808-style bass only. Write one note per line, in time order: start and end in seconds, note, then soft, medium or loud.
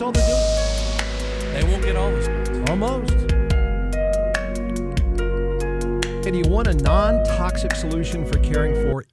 0.15 1.58 G#1 loud
1.61 3.04 G#1 loud
3.08 3.28 G#1 loud
3.29 3.50 G#1 loud
3.50 4.93 F#1 loud
4.97 6.40 F#1 loud
6.44 6.64 F#1 loud
6.65 6.85 F#1 loud
6.86 8.29 G#1 loud
8.33 8.93 G#1 loud